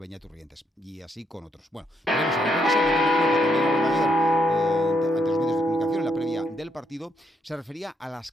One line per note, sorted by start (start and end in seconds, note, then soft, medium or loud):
2.07 2.42 F2 medium
2.07 2.42 C3 medium
2.45 2.63 F2 medium
2.45 2.63 C3 medium
2.63 6.44 E3 medium
2.63 6.45 D4 medium
2.63 6.46 G4 medium
2.68 6.46 B4 loud